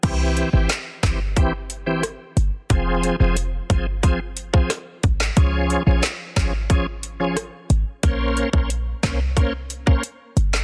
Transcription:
<<
  \new Staff \with { instrumentName = "Tonewheel organ" } { \time 4/4 \key c \phrygian \tempo 4 = 90 <e c' g'>8. <e c' g'>16 r8 <e c' g'>16 r16 <e c' g'>16 r8 <e c' g'>16 r4 | <f c' aes'>8. <f c' aes'>16 r8 <f c' aes'>16 r16 <f c' aes'>16 r8 <f c' aes'>16 r4 | <f des' aes'>8. <f des' aes'>16 r8 <f des' aes'>16 r16 <f des' aes'>16 r8 <f des' aes'>16 r4 | <bes des' c''>8. <bes des' c''>16 r8 <bes des' c''>16 r16 <bes des' c''>16 r8 <bes des' c''>16 r4 | }
  \new Staff \with { instrumentName = "808-style bass" } { \clef bass \time 4/4 \key c \phrygian c,8. aes,,16 r8 g,,4.~ g,,16 r16 g,,16 r16 | f,,8. f,,8. g,,4. r8 aes,,8 | des,8. bes,,16 r8 aes,,4.~ aes,,16 r16 aes,,16 r16 | bes,,8. bes,,8. c,4. r8 g,,8 | }
  \new DrumStaff \with { instrumentName = "Drums" } \drummode { \time 4/4 <cymc hh bd>8 hh8 <hc hh sn>8 <hc hh bd sn>8 <hh bd>8 hh8 <hh ss>8 hh8 | <hh bd>8 hh8 hh8 <hh bd>8 <hh bd>8 hh16 bd16 <hh ss sn>8 <hh bd>16 <hc sn>16 | <hh bd>8 hh8 <hc hh sn>8 <hc hh bd sn>8 <hh bd>8 hh8 <hh ss>8 hh8 | <hh bd>8 hh16 bd16 hh8 <hc hh bd sn>8 <hh bd>8 hh16 bd16 hh8 hh16 <hc sn>16 | }
>>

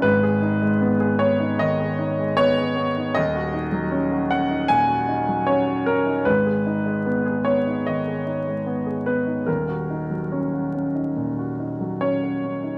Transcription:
\new Staff \with { instrumentName = "Grand piano" } { \time 4/4 \key dis \phrygian \tempo 4 = 76 << { b'4. cis''8 dis''4 cis''4 | dis''4. fis''8 gis''4 cis''8 ais'8 | b'4. cis''8 dis''4. b'8 | ais'2. cis''4 | } \\ { <gis,, gis,>16 gis'16 dis'16 gis16 b16 gis'16 b16 dis'16 dis16 gis'16 dis'16 gis16 b16 gis'16 b16 dis'16 | <dis,, dis,>16 fis'16 dis'16 fis16 cis'16 fis'16 cis'16 dis'16 ais,16 fis'16 dis'16 fis16 cis'16 fis'16 cis'16 dis'16 | <gis,, gis,>16 gis'16 dis'16 gis16 b16 gis'16 b16 dis'16 dis16 gis'16 dis'16 gis16 b16 gis'16 b16 dis'16 | <dis,, dis,>16 fis'16 dis'16 fis16 cis'16 fis'16 cis'16 dis'16 ais,16 fis'16 dis'16 fis16 cis'16 fis'16 cis'16 dis'16 | } >> }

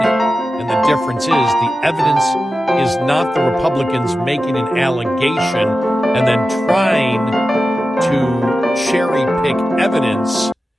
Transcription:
\new Staff \with { instrumentName = "Grand piano" } { \time 4/4 \key f \major \tempo 4 = 92 << { <a' c'' f''>16 bes''8. <c'' f'' a''>16 c'''8. <g'' bes'' d'''>16 bes''8. a''16 g''8. | <c'' g''>4 <a' c'' f''>2~ <a' c'' f''>8 r8 | f''16 c''8. d''16 e''8. d''16 e''8. f''16 d''8. | c''8. bes'16 d''8. c''16 a'4. r8 | } \\ { a16 f'16 c'16 f'16 a16 c'16 f'16 c'16 bes16 f'16 d'16 g'16 c16 c'16 g16 e'16 | f16 f'16 c'16 a'16 f16 f'16 c'16 a'16 f16 f'16 c'16 a'16 f16 f'16 c'16 a'16 | \tuplet 3/2 { f,8 <a c' a'>8 <a c' a'>8 <a c' a'>8 <a c' a'>8 <a c' a'>8 c,8 <a c' a'>8 <a c' a'>8 <a c' a'>8 <a c' a'>8 <a c' a'>8 } | \tuplet 3/2 { e,8 <bes c' g'>8 <bes c' g'>8 <bes c' g'>8 <bes c' g'>8 <bes c' g'>8 f,8 <a c' f'>8 <a c' f'>8 <a c' f'>8 <a c' f'>8 <a c' f'>8 } | } >> }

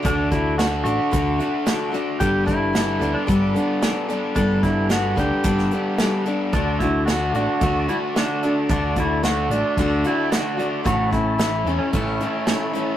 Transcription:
<<
  \new Staff \with { instrumentName = "Tonewheel organ" } { \time 4/4 \key d \major \tempo 4 = 111 << { r1 | r1 | r1 | <fis' d'' a''>1~ |
<fis' d'' a''>1 | <e' cis'' a''>1 | } \\ { r1 | r1 | r1 | a'1~ |
a'1~ | a'1 | } >> }
  \new Staff \with { instrumentName = "Pedal steel guitar" } { \time 4/4 \key d \major d'8 e'8 fis'8 fis'2 r8 | g'8 e'4~ e'16 d'16 d'4. r8 | d'8 e'8 fis'8 g'2 r8 | d'8 e'8 fis'8 fis'4 e'8 d'8. r16 |
d'8 e'8 fis'8 d'8 d'8 e'8 fis'8. r16 | fis'8 e'4~ e'16 cis'16 cis'4. r8 | }
  \new Staff \with { instrumentName = "Steel-string acoustic guitar" } { \time 4/4 \key d \major <d d' fis' a'>8 <d' fis' a'>8 <d d' fis' a'>8 <d' fis' a'>8 <d d' fis' a'>8 <d' fis' a'>8 <d d' fis' a'>8 <d' fis' a'>8 | <g b d' a'>8 <b d' a'>8 <g b d' a'>8 <b d' a'>8 <g b d' a'>8 <b d' a'>8 <g b d' a'>8 <b d' a'>8 | <g b d' a'>8 <b d' a'>8 <g b d' a'>8 <b d' a'>8 <g b d' a'>8 <b d' a'>8 <g b d' a'>8 <b d' a'>8 | <d a d' fis'>8 <a d' fis'>8 <d a d' fis'>8 <a d' fis'>8 <d a d' fis'>8 <a d' fis'>8 <d a d' fis'>8 <a d' fis'>8 |
<d a d' fis'>8 <a d' fis'>8 <d a d' fis'>8 <a d' fis'>8 <d a d' fis'>8 <a d' fis'>8 <d a d' fis'>8 <a d' fis'>8 | <a, e a cis' e'>8 <a cis' e'>8 <e a cis' e'>8 <a cis' e'>8 <a, e a cis' e'>8 <a cis' e'>8 <e a cis' e'>8 <a cis' e'>8 | }
  \new Staff \with { instrumentName = "Overdriven electric guitar" } { \time 4/4 \key d \major <d d' fis'>4 fis'8 d'8 d8 fis'8 d8 d'8 | g4 b8 d'8 g8 b8 g8 d'8 | g4 b8 d'8 g8 b8 g8 d'8 | d4 fis'8 d'8 d8 fis'8 d8 d'8 |
d4 fis'8 d'8 d8 fis'8 d8 d'8 | a,4 e'8 cis'8 a8 e'8 a8 cis'8 | }
  \new Staff \with { instrumentName = "Fingered electric bass" } { \clef bass \time 4/4 \key d \major d,4. a,,16 r16 d,8 r4. | g,,4. d,16 r16 g,,8 r4. | g,,4. d,16 r16 g,,8 r4. | d,4. a,,16 r16 d,8 r4. |
d,4. a,,16 r16 d,8 r4. | a,,4. e,16 r16 a,,8 r4. | }
  \new DrumStaff \with { instrumentName = "Drums" } \drummode { \time 4/4 <hh bd>8 <hh bd>8 <hh sn>8 hh8 <hh bd>8 hh8 <hh sn>8 hh8 | <hh bd>8 <hh bd>8 <hh sn>8 hh8 <hh bd>8 hh8 <hh sn>8 hh8 | <hh bd>8 <hh bd>8 <hh sn>8 <hh bd>8 <hh bd>16 sn16 hh8 <hh sn>8 hh8 | <hh bd>8 <hh bd>8 <hh sn>8 hh8 <hh bd>8 hh8 <hh sn>8 hh8 |
<hh bd>8 <hh bd>8 <hh sn>8 hh8 <hh bd>8 hh8 <hh sn>8 hh8 | <hh bd>8 <hh bd>8 <hh sn>8 hh8 <hh bd>8 hh8 <hh sn>8 hh8 | }
>>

